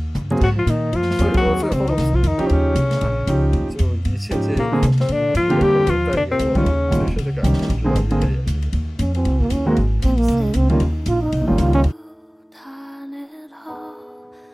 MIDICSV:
0, 0, Header, 1, 7, 480
1, 0, Start_track
1, 0, Tempo, 259965
1, 751, Time_signature, 4, 2, 24, 8
1, 22024, End_track
2, 0, Start_track
2, 0, Title_t, "Tenor saxophone"
2, 0, Program_c, 0, 66
2, 803, Note_on_c, 0, 66, 100
2, 919, Note_off_c, 0, 66, 0
2, 1088, Note_on_c, 0, 65, 86
2, 1294, Note_on_c, 0, 63, 91
2, 1321, Note_off_c, 0, 65, 0
2, 1778, Note_on_c, 0, 65, 105
2, 1806, Note_off_c, 0, 63, 0
2, 2510, Note_off_c, 0, 65, 0
2, 2539, Note_on_c, 0, 66, 105
2, 3012, Note_on_c, 0, 63, 78
2, 3040, Note_off_c, 0, 66, 0
2, 3197, Note_on_c, 0, 60, 89
2, 3225, Note_off_c, 0, 63, 0
2, 3496, Note_on_c, 0, 63, 83
2, 3524, Note_off_c, 0, 60, 0
2, 3980, Note_on_c, 0, 65, 74
2, 4008, Note_off_c, 0, 63, 0
2, 4199, Note_on_c, 0, 63, 83
2, 4226, Note_off_c, 0, 65, 0
2, 4555, Note_on_c, 0, 60, 50
2, 4583, Note_off_c, 0, 63, 0
2, 4680, Note_on_c, 0, 61, 82
2, 4708, Note_off_c, 0, 60, 0
2, 6562, Note_off_c, 0, 61, 0
2, 8485, Note_on_c, 0, 58, 92
2, 8912, Note_off_c, 0, 58, 0
2, 9249, Note_on_c, 0, 60, 84
2, 9456, Note_on_c, 0, 62, 101
2, 9483, Note_off_c, 0, 60, 0
2, 9903, Note_off_c, 0, 62, 0
2, 9914, Note_on_c, 0, 65, 98
2, 10400, Note_on_c, 0, 67, 115
2, 10428, Note_off_c, 0, 65, 0
2, 10893, Note_on_c, 0, 65, 101
2, 10921, Note_off_c, 0, 67, 0
2, 11349, Note_off_c, 0, 65, 0
2, 11399, Note_on_c, 0, 62, 98
2, 11509, Note_off_c, 0, 62, 0
2, 11662, Note_on_c, 0, 60, 85
2, 12145, Note_on_c, 0, 61, 88
2, 12172, Note_off_c, 0, 60, 0
2, 13076, Note_off_c, 0, 61, 0
2, 22024, End_track
3, 0, Start_track
3, 0, Title_t, "Grand piano"
3, 0, Program_c, 1, 0
3, 565, Note_on_c, 1, 54, 77
3, 567, Note_on_c, 1, 58, 70
3, 578, Note_on_c, 1, 68, 78
3, 585, Note_on_c, 1, 60, 71
3, 738, Note_off_c, 1, 54, 0
3, 739, Note_off_c, 1, 58, 0
3, 744, Note_off_c, 1, 68, 0
3, 748, Note_off_c, 1, 60, 0
3, 2207, Note_on_c, 1, 54, 58
3, 2222, Note_on_c, 1, 58, 52
3, 2228, Note_on_c, 1, 60, 54
3, 2243, Note_on_c, 1, 68, 63
3, 2908, Note_off_c, 1, 54, 0
3, 2916, Note_off_c, 1, 58, 0
3, 2918, Note_off_c, 1, 60, 0
3, 2926, Note_off_c, 1, 68, 0
3, 4398, Note_on_c, 1, 53, 73
3, 4399, Note_on_c, 1, 61, 68
3, 4411, Note_on_c, 1, 63, 67
3, 4422, Note_on_c, 1, 67, 88
3, 5038, Note_off_c, 1, 53, 0
3, 5039, Note_off_c, 1, 61, 0
3, 5045, Note_off_c, 1, 63, 0
3, 5050, Note_off_c, 1, 67, 0
3, 6063, Note_on_c, 1, 53, 69
3, 6070, Note_on_c, 1, 61, 59
3, 6074, Note_on_c, 1, 63, 59
3, 6089, Note_on_c, 1, 67, 72
3, 6759, Note_off_c, 1, 53, 0
3, 6762, Note_off_c, 1, 61, 0
3, 6764, Note_off_c, 1, 63, 0
3, 6771, Note_off_c, 1, 67, 0
3, 7951, Note_on_c, 1, 53, 60
3, 7958, Note_on_c, 1, 61, 53
3, 7961, Note_on_c, 1, 63, 57
3, 7965, Note_on_c, 1, 67, 67
3, 8438, Note_off_c, 1, 53, 0
3, 8441, Note_off_c, 1, 61, 0
3, 8442, Note_off_c, 1, 63, 0
3, 8444, Note_off_c, 1, 67, 0
3, 8712, Note_on_c, 1, 50, 75
3, 8717, Note_on_c, 1, 58, 73
3, 8725, Note_on_c, 1, 60, 78
3, 8735, Note_on_c, 1, 68, 85
3, 8897, Note_off_c, 1, 50, 0
3, 8899, Note_off_c, 1, 58, 0
3, 8903, Note_off_c, 1, 60, 0
3, 8908, Note_off_c, 1, 68, 0
3, 10145, Note_on_c, 1, 50, 77
3, 10159, Note_on_c, 1, 58, 73
3, 10164, Note_on_c, 1, 60, 66
3, 10164, Note_on_c, 1, 67, 94
3, 10794, Note_off_c, 1, 50, 0
3, 10801, Note_off_c, 1, 58, 0
3, 10804, Note_off_c, 1, 60, 0
3, 10804, Note_off_c, 1, 67, 0
3, 12094, Note_on_c, 1, 51, 73
3, 12101, Note_on_c, 1, 55, 75
3, 12103, Note_on_c, 1, 61, 69
3, 12120, Note_on_c, 1, 65, 82
3, 12268, Note_off_c, 1, 51, 0
3, 12272, Note_off_c, 1, 55, 0
3, 12273, Note_off_c, 1, 61, 0
3, 12281, Note_off_c, 1, 65, 0
3, 12747, Note_on_c, 1, 51, 63
3, 12762, Note_on_c, 1, 55, 53
3, 12764, Note_on_c, 1, 61, 61
3, 12779, Note_on_c, 1, 65, 71
3, 13010, Note_off_c, 1, 51, 0
3, 13018, Note_off_c, 1, 55, 0
3, 13019, Note_off_c, 1, 61, 0
3, 13026, Note_off_c, 1, 65, 0
3, 13722, Note_on_c, 1, 51, 68
3, 13724, Note_on_c, 1, 55, 55
3, 13728, Note_on_c, 1, 61, 56
3, 13744, Note_on_c, 1, 67, 71
3, 14203, Note_off_c, 1, 51, 0
3, 14204, Note_off_c, 1, 55, 0
3, 14206, Note_off_c, 1, 61, 0
3, 14214, Note_off_c, 1, 67, 0
3, 14482, Note_on_c, 1, 50, 73
3, 14501, Note_on_c, 1, 60, 73
3, 14502, Note_on_c, 1, 58, 69
3, 14513, Note_on_c, 1, 68, 82
3, 14662, Note_off_c, 1, 50, 0
3, 14672, Note_off_c, 1, 58, 0
3, 14672, Note_off_c, 1, 60, 0
3, 14677, Note_off_c, 1, 68, 0
3, 14973, Note_on_c, 1, 50, 66
3, 14979, Note_on_c, 1, 58, 67
3, 14981, Note_on_c, 1, 60, 61
3, 14989, Note_on_c, 1, 68, 72
3, 15147, Note_off_c, 1, 50, 0
3, 15150, Note_off_c, 1, 58, 0
3, 15151, Note_off_c, 1, 60, 0
3, 15156, Note_off_c, 1, 68, 0
3, 17833, Note_on_c, 1, 51, 75
3, 17834, Note_on_c, 1, 56, 70
3, 17839, Note_on_c, 1, 58, 66
3, 17842, Note_on_c, 1, 60, 58
3, 17853, Note_on_c, 1, 66, 82
3, 18016, Note_off_c, 1, 51, 0
3, 18017, Note_off_c, 1, 56, 0
3, 18019, Note_off_c, 1, 58, 0
3, 18021, Note_off_c, 1, 60, 0
3, 18026, Note_off_c, 1, 66, 0
3, 19748, Note_on_c, 1, 51, 74
3, 19754, Note_on_c, 1, 55, 68
3, 19763, Note_on_c, 1, 58, 68
3, 19768, Note_on_c, 1, 61, 65
3, 19774, Note_on_c, 1, 65, 75
3, 19932, Note_off_c, 1, 51, 0
3, 19935, Note_off_c, 1, 55, 0
3, 19940, Note_off_c, 1, 58, 0
3, 19942, Note_off_c, 1, 61, 0
3, 19945, Note_off_c, 1, 65, 0
3, 21178, Note_on_c, 1, 51, 65
3, 21184, Note_on_c, 1, 55, 63
3, 21191, Note_on_c, 1, 58, 58
3, 21191, Note_on_c, 1, 65, 78
3, 21192, Note_on_c, 1, 61, 60
3, 21825, Note_off_c, 1, 51, 0
3, 21828, Note_off_c, 1, 55, 0
3, 21831, Note_off_c, 1, 58, 0
3, 21831, Note_off_c, 1, 65, 0
3, 21832, Note_off_c, 1, 61, 0
3, 22024, End_track
4, 0, Start_track
4, 0, Title_t, "Trombone"
4, 0, Program_c, 2, 57
4, 736, Note_on_c, 2, 54, 79
4, 867, Note_off_c, 2, 54, 0
4, 1015, Note_on_c, 2, 53, 77
4, 1208, Note_on_c, 2, 51, 78
4, 1236, Note_off_c, 2, 53, 0
4, 1707, Note_on_c, 2, 53, 86
4, 1735, Note_off_c, 2, 51, 0
4, 2461, Note_off_c, 2, 53, 0
4, 2472, Note_on_c, 2, 54, 78
4, 2980, Note_on_c, 2, 51, 66
4, 3007, Note_off_c, 2, 54, 0
4, 3156, Note_on_c, 2, 48, 68
4, 3184, Note_off_c, 2, 51, 0
4, 3466, Note_on_c, 2, 51, 74
4, 3494, Note_off_c, 2, 48, 0
4, 3933, Note_on_c, 2, 53, 70
4, 3961, Note_off_c, 2, 51, 0
4, 4153, Note_on_c, 2, 51, 75
4, 4180, Note_off_c, 2, 53, 0
4, 4503, Note_on_c, 2, 48, 49
4, 4530, Note_off_c, 2, 51, 0
4, 4607, Note_on_c, 2, 49, 63
4, 4634, Note_off_c, 2, 48, 0
4, 6525, Note_off_c, 2, 49, 0
4, 8411, Note_on_c, 2, 46, 66
4, 8873, Note_off_c, 2, 46, 0
4, 9222, Note_on_c, 2, 48, 57
4, 9414, Note_on_c, 2, 50, 75
4, 9442, Note_off_c, 2, 48, 0
4, 9889, Note_off_c, 2, 50, 0
4, 9901, Note_on_c, 2, 53, 75
4, 10363, Note_on_c, 2, 55, 84
4, 10391, Note_off_c, 2, 53, 0
4, 10875, Note_on_c, 2, 53, 79
4, 10902, Note_off_c, 2, 55, 0
4, 11340, Note_off_c, 2, 53, 0
4, 11373, Note_on_c, 2, 50, 75
4, 11490, Note_off_c, 2, 50, 0
4, 11645, Note_on_c, 2, 48, 65
4, 12130, Note_on_c, 2, 49, 75
4, 12158, Note_off_c, 2, 48, 0
4, 13069, Note_off_c, 2, 49, 0
4, 16612, Note_on_c, 2, 61, 70
4, 16871, Note_off_c, 2, 61, 0
4, 16895, Note_on_c, 2, 60, 80
4, 17380, Note_on_c, 2, 58, 88
4, 17408, Note_off_c, 2, 60, 0
4, 17596, Note_on_c, 2, 61, 73
4, 17624, Note_off_c, 2, 58, 0
4, 17862, Note_off_c, 2, 61, 0
4, 17877, Note_on_c, 2, 58, 81
4, 18045, Note_off_c, 2, 58, 0
4, 18534, Note_on_c, 2, 60, 81
4, 18802, Note_on_c, 2, 58, 92
4, 18829, Note_off_c, 2, 60, 0
4, 19272, Note_on_c, 2, 56, 81
4, 19300, Note_off_c, 2, 58, 0
4, 19499, Note_on_c, 2, 60, 100
4, 19527, Note_off_c, 2, 56, 0
4, 19762, Note_off_c, 2, 60, 0
4, 19773, Note_on_c, 2, 58, 78
4, 19951, Note_off_c, 2, 58, 0
4, 20472, Note_on_c, 2, 65, 98
4, 20719, Note_off_c, 2, 65, 0
4, 20734, Note_on_c, 2, 63, 81
4, 21173, Note_off_c, 2, 63, 0
4, 21202, Note_on_c, 2, 61, 84
4, 21406, Note_on_c, 2, 65, 97
4, 21433, Note_off_c, 2, 61, 0
4, 21679, Note_off_c, 2, 65, 0
4, 21690, Note_on_c, 2, 61, 106
4, 21804, Note_off_c, 2, 61, 0
4, 22024, End_track
5, 0, Start_track
5, 0, Title_t, "Upright bass"
5, 0, Program_c, 3, 32
5, 0, Note_on_c, 3, 39, 77
5, 263, Note_off_c, 3, 39, 0
5, 280, Note_on_c, 3, 43, 82
5, 742, Note_off_c, 3, 43, 0
5, 754, Note_on_c, 3, 44, 81
5, 1212, Note_off_c, 3, 44, 0
5, 1223, Note_on_c, 3, 46, 88
5, 1694, Note_off_c, 3, 46, 0
5, 1712, Note_on_c, 3, 42, 80
5, 2179, Note_off_c, 3, 42, 0
5, 2199, Note_on_c, 3, 41, 85
5, 2460, Note_off_c, 3, 41, 0
5, 2677, Note_on_c, 3, 39, 79
5, 3143, Note_off_c, 3, 39, 0
5, 3167, Note_on_c, 3, 37, 95
5, 3628, Note_off_c, 3, 37, 0
5, 3644, Note_on_c, 3, 36, 78
5, 4107, Note_off_c, 3, 36, 0
5, 4117, Note_on_c, 3, 41, 90
5, 4381, Note_off_c, 3, 41, 0
5, 4616, Note_on_c, 3, 39, 87
5, 5066, Note_off_c, 3, 39, 0
5, 5077, Note_on_c, 3, 36, 83
5, 5544, Note_off_c, 3, 36, 0
5, 5565, Note_on_c, 3, 34, 83
5, 6029, Note_off_c, 3, 34, 0
5, 6042, Note_on_c, 3, 37, 86
5, 6507, Note_off_c, 3, 37, 0
5, 6523, Note_on_c, 3, 39, 89
5, 6785, Note_off_c, 3, 39, 0
5, 7005, Note_on_c, 3, 41, 92
5, 7469, Note_off_c, 3, 41, 0
5, 7481, Note_on_c, 3, 43, 75
5, 7948, Note_off_c, 3, 43, 0
5, 7957, Note_on_c, 3, 44, 82
5, 8409, Note_off_c, 3, 44, 0
5, 8421, Note_on_c, 3, 46, 84
5, 8897, Note_off_c, 3, 46, 0
5, 8908, Note_on_c, 3, 48, 93
5, 9382, Note_off_c, 3, 48, 0
5, 9394, Note_on_c, 3, 46, 68
5, 9855, Note_off_c, 3, 46, 0
5, 9866, Note_on_c, 3, 43, 89
5, 10341, Note_off_c, 3, 43, 0
5, 10350, Note_on_c, 3, 41, 88
5, 10823, Note_off_c, 3, 41, 0
5, 10836, Note_on_c, 3, 39, 90
5, 11306, Note_off_c, 3, 39, 0
5, 11328, Note_on_c, 3, 41, 68
5, 11792, Note_off_c, 3, 41, 0
5, 11807, Note_on_c, 3, 38, 85
5, 12266, Note_off_c, 3, 38, 0
5, 12277, Note_on_c, 3, 39, 82
5, 12742, Note_off_c, 3, 39, 0
5, 12753, Note_on_c, 3, 34, 85
5, 12913, Note_off_c, 3, 34, 0
5, 12913, Note_on_c, 3, 31, 52
5, 13047, Note_off_c, 3, 31, 0
5, 13058, Note_on_c, 3, 27, 67
5, 13219, Note_off_c, 3, 27, 0
5, 13231, Note_on_c, 3, 37, 74
5, 13703, Note_off_c, 3, 37, 0
5, 13717, Note_on_c, 3, 36, 90
5, 13983, Note_off_c, 3, 36, 0
5, 14202, Note_on_c, 3, 34, 80
5, 14669, Note_off_c, 3, 34, 0
5, 14682, Note_on_c, 3, 32, 88
5, 15148, Note_off_c, 3, 32, 0
5, 15165, Note_on_c, 3, 36, 73
5, 15624, Note_off_c, 3, 36, 0
5, 15635, Note_on_c, 3, 38, 81
5, 16100, Note_off_c, 3, 38, 0
5, 16111, Note_on_c, 3, 39, 76
5, 16583, Note_off_c, 3, 39, 0
5, 16598, Note_on_c, 3, 41, 88
5, 17066, Note_off_c, 3, 41, 0
5, 17082, Note_on_c, 3, 37, 74
5, 17548, Note_off_c, 3, 37, 0
5, 17555, Note_on_c, 3, 39, 86
5, 18024, Note_off_c, 3, 39, 0
5, 18052, Note_on_c, 3, 32, 77
5, 18512, Note_off_c, 3, 32, 0
5, 18534, Note_on_c, 3, 34, 83
5, 18976, Note_off_c, 3, 34, 0
5, 18987, Note_on_c, 3, 36, 76
5, 19459, Note_off_c, 3, 36, 0
5, 19471, Note_on_c, 3, 37, 88
5, 19930, Note_off_c, 3, 37, 0
5, 19942, Note_on_c, 3, 39, 86
5, 20415, Note_off_c, 3, 39, 0
5, 20424, Note_on_c, 3, 34, 94
5, 20896, Note_off_c, 3, 34, 0
5, 20912, Note_on_c, 3, 36, 73
5, 21066, Note_off_c, 3, 36, 0
5, 21066, Note_on_c, 3, 34, 57
5, 21217, Note_off_c, 3, 34, 0
5, 21228, Note_on_c, 3, 31, 61
5, 21381, Note_off_c, 3, 31, 0
5, 21391, Note_on_c, 3, 37, 86
5, 21850, Note_off_c, 3, 37, 0
5, 21861, Note_on_c, 3, 39, 77
5, 22024, Note_off_c, 3, 39, 0
5, 22024, End_track
6, 0, Start_track
6, 0, Title_t, "Muted upright bass strokes"
6, 2486, Note_on_c, 9, 29, 41
6, 2670, Note_off_c, 9, 29, 0
6, 4415, Note_on_c, 9, 29, 41
6, 4600, Note_off_c, 9, 29, 0
6, 6809, Note_on_c, 9, 29, 43
6, 6994, Note_off_c, 9, 29, 0
6, 14016, Note_on_c, 9, 29, 40
6, 14201, Note_off_c, 9, 29, 0
6, 22024, End_track
7, 0, Start_track
7, 0, Title_t, "Drums"
7, 268, Note_on_c, 9, 44, 58
7, 275, Note_on_c, 9, 47, 49
7, 453, Note_off_c, 9, 44, 0
7, 460, Note_off_c, 9, 47, 0
7, 565, Note_on_c, 9, 47, 56
7, 750, Note_off_c, 9, 47, 0
7, 758, Note_on_c, 9, 36, 61
7, 761, Note_on_c, 9, 49, 66
7, 943, Note_off_c, 9, 36, 0
7, 946, Note_off_c, 9, 49, 0
7, 1239, Note_on_c, 9, 44, 57
7, 1239, Note_on_c, 9, 51, 66
7, 1423, Note_off_c, 9, 44, 0
7, 1423, Note_off_c, 9, 51, 0
7, 1712, Note_on_c, 9, 51, 53
7, 1885, Note_on_c, 9, 38, 26
7, 1896, Note_off_c, 9, 51, 0
7, 2040, Note_off_c, 9, 38, 0
7, 2040, Note_on_c, 9, 38, 42
7, 2190, Note_on_c, 9, 44, 65
7, 2190, Note_on_c, 9, 51, 65
7, 2225, Note_off_c, 9, 38, 0
7, 2374, Note_off_c, 9, 44, 0
7, 2374, Note_off_c, 9, 51, 0
7, 2474, Note_on_c, 9, 51, 62
7, 2485, Note_on_c, 9, 36, 87
7, 2659, Note_off_c, 9, 51, 0
7, 2670, Note_off_c, 9, 36, 0
7, 2954, Note_on_c, 9, 51, 45
7, 3138, Note_off_c, 9, 51, 0
7, 3166, Note_on_c, 9, 44, 62
7, 3166, Note_on_c, 9, 51, 62
7, 3350, Note_off_c, 9, 44, 0
7, 3350, Note_off_c, 9, 51, 0
7, 3459, Note_on_c, 9, 51, 45
7, 3643, Note_off_c, 9, 51, 0
7, 3651, Note_on_c, 9, 51, 65
7, 3658, Note_on_c, 9, 38, 37
7, 3836, Note_off_c, 9, 51, 0
7, 3843, Note_off_c, 9, 38, 0
7, 3937, Note_on_c, 9, 36, 51
7, 4121, Note_off_c, 9, 36, 0
7, 4126, Note_on_c, 9, 44, 61
7, 4126, Note_on_c, 9, 51, 68
7, 4311, Note_off_c, 9, 44, 0
7, 4311, Note_off_c, 9, 51, 0
7, 4405, Note_on_c, 9, 51, 48
7, 4590, Note_off_c, 9, 51, 0
7, 4603, Note_on_c, 9, 51, 56
7, 4788, Note_off_c, 9, 51, 0
7, 5086, Note_on_c, 9, 44, 66
7, 5086, Note_on_c, 9, 51, 67
7, 5270, Note_off_c, 9, 44, 0
7, 5270, Note_off_c, 9, 51, 0
7, 5368, Note_on_c, 9, 51, 45
7, 5375, Note_on_c, 9, 38, 36
7, 5553, Note_off_c, 9, 51, 0
7, 5557, Note_on_c, 9, 51, 61
7, 5560, Note_off_c, 9, 38, 0
7, 5741, Note_off_c, 9, 51, 0
7, 6041, Note_on_c, 9, 44, 60
7, 6041, Note_on_c, 9, 51, 69
7, 6226, Note_off_c, 9, 44, 0
7, 6226, Note_off_c, 9, 51, 0
7, 6517, Note_on_c, 9, 51, 51
7, 6702, Note_off_c, 9, 51, 0
7, 6992, Note_on_c, 9, 44, 57
7, 6992, Note_on_c, 9, 51, 62
7, 7176, Note_off_c, 9, 44, 0
7, 7176, Note_off_c, 9, 51, 0
7, 7474, Note_on_c, 9, 51, 58
7, 7659, Note_off_c, 9, 51, 0
7, 7962, Note_on_c, 9, 44, 51
7, 7962, Note_on_c, 9, 51, 60
7, 8146, Note_off_c, 9, 44, 0
7, 8146, Note_off_c, 9, 51, 0
7, 8436, Note_on_c, 9, 51, 52
7, 8621, Note_off_c, 9, 51, 0
7, 8909, Note_on_c, 9, 44, 71
7, 8909, Note_on_c, 9, 51, 67
7, 9071, Note_on_c, 9, 38, 26
7, 9094, Note_off_c, 9, 44, 0
7, 9094, Note_off_c, 9, 51, 0
7, 9185, Note_on_c, 9, 51, 43
7, 9235, Note_off_c, 9, 38, 0
7, 9235, Note_on_c, 9, 38, 42
7, 9370, Note_off_c, 9, 51, 0
7, 9387, Note_on_c, 9, 51, 68
7, 9420, Note_off_c, 9, 38, 0
7, 9572, Note_off_c, 9, 51, 0
7, 9872, Note_on_c, 9, 44, 52
7, 9872, Note_on_c, 9, 51, 70
7, 10056, Note_off_c, 9, 44, 0
7, 10056, Note_off_c, 9, 51, 0
7, 10153, Note_on_c, 9, 51, 44
7, 10337, Note_off_c, 9, 51, 0
7, 10354, Note_on_c, 9, 51, 53
7, 10538, Note_off_c, 9, 51, 0
7, 10831, Note_on_c, 9, 44, 60
7, 10831, Note_on_c, 9, 51, 72
7, 11016, Note_off_c, 9, 44, 0
7, 11016, Note_off_c, 9, 51, 0
7, 11309, Note_on_c, 9, 51, 63
7, 11494, Note_off_c, 9, 51, 0
7, 11802, Note_on_c, 9, 44, 62
7, 11802, Note_on_c, 9, 51, 75
7, 11987, Note_off_c, 9, 44, 0
7, 11987, Note_off_c, 9, 51, 0
7, 12091, Note_on_c, 9, 51, 45
7, 12094, Note_on_c, 9, 36, 57
7, 12276, Note_off_c, 9, 51, 0
7, 12279, Note_off_c, 9, 36, 0
7, 12299, Note_on_c, 9, 51, 59
7, 12483, Note_off_c, 9, 51, 0
7, 12777, Note_on_c, 9, 44, 55
7, 12777, Note_on_c, 9, 51, 65
7, 12962, Note_off_c, 9, 44, 0
7, 12962, Note_off_c, 9, 51, 0
7, 13063, Note_on_c, 9, 51, 48
7, 13247, Note_off_c, 9, 51, 0
7, 13264, Note_on_c, 9, 51, 60
7, 13449, Note_off_c, 9, 51, 0
7, 13738, Note_on_c, 9, 44, 69
7, 13738, Note_on_c, 9, 51, 76
7, 13905, Note_on_c, 9, 38, 30
7, 13923, Note_off_c, 9, 44, 0
7, 13923, Note_off_c, 9, 51, 0
7, 14013, Note_on_c, 9, 51, 43
7, 14059, Note_off_c, 9, 38, 0
7, 14059, Note_on_c, 9, 38, 43
7, 14198, Note_off_c, 9, 51, 0
7, 14213, Note_on_c, 9, 51, 58
7, 14244, Note_off_c, 9, 38, 0
7, 14398, Note_off_c, 9, 51, 0
7, 14688, Note_on_c, 9, 44, 59
7, 14688, Note_on_c, 9, 51, 66
7, 14873, Note_off_c, 9, 44, 0
7, 14873, Note_off_c, 9, 51, 0
7, 14964, Note_on_c, 9, 51, 46
7, 15149, Note_off_c, 9, 51, 0
7, 15165, Note_on_c, 9, 51, 61
7, 15350, Note_off_c, 9, 51, 0
7, 15645, Note_on_c, 9, 44, 68
7, 15645, Note_on_c, 9, 51, 67
7, 15829, Note_off_c, 9, 44, 0
7, 15829, Note_off_c, 9, 51, 0
7, 15921, Note_on_c, 9, 51, 43
7, 16105, Note_off_c, 9, 51, 0
7, 16113, Note_on_c, 9, 51, 54
7, 16297, Note_off_c, 9, 51, 0
7, 16597, Note_on_c, 9, 44, 59
7, 16597, Note_on_c, 9, 51, 69
7, 16782, Note_off_c, 9, 44, 0
7, 16782, Note_off_c, 9, 51, 0
7, 16884, Note_on_c, 9, 51, 46
7, 17069, Note_off_c, 9, 51, 0
7, 17078, Note_on_c, 9, 51, 61
7, 17263, Note_off_c, 9, 51, 0
7, 17361, Note_on_c, 9, 36, 49
7, 17542, Note_on_c, 9, 44, 61
7, 17542, Note_on_c, 9, 51, 68
7, 17545, Note_off_c, 9, 36, 0
7, 17726, Note_off_c, 9, 44, 0
7, 17726, Note_off_c, 9, 51, 0
7, 18028, Note_on_c, 9, 51, 53
7, 18212, Note_off_c, 9, 51, 0
7, 18504, Note_on_c, 9, 44, 60
7, 18504, Note_on_c, 9, 51, 73
7, 18688, Note_off_c, 9, 44, 0
7, 18688, Note_off_c, 9, 51, 0
7, 18789, Note_on_c, 9, 51, 46
7, 18974, Note_off_c, 9, 51, 0
7, 18984, Note_on_c, 9, 51, 68
7, 19168, Note_off_c, 9, 51, 0
7, 19452, Note_on_c, 9, 44, 57
7, 19452, Note_on_c, 9, 51, 65
7, 19637, Note_off_c, 9, 44, 0
7, 19637, Note_off_c, 9, 51, 0
7, 19746, Note_on_c, 9, 51, 42
7, 19931, Note_off_c, 9, 51, 0
7, 19937, Note_on_c, 9, 51, 57
7, 20122, Note_off_c, 9, 51, 0
7, 20415, Note_on_c, 9, 44, 64
7, 20415, Note_on_c, 9, 51, 68
7, 20599, Note_off_c, 9, 44, 0
7, 20599, Note_off_c, 9, 51, 0
7, 20907, Note_on_c, 9, 51, 60
7, 21092, Note_off_c, 9, 51, 0
7, 21381, Note_on_c, 9, 44, 57
7, 21381, Note_on_c, 9, 51, 75
7, 21566, Note_off_c, 9, 44, 0
7, 21566, Note_off_c, 9, 51, 0
7, 21659, Note_on_c, 9, 51, 45
7, 21843, Note_off_c, 9, 51, 0
7, 21856, Note_on_c, 9, 51, 49
7, 22024, Note_off_c, 9, 51, 0
7, 22024, End_track
0, 0, End_of_file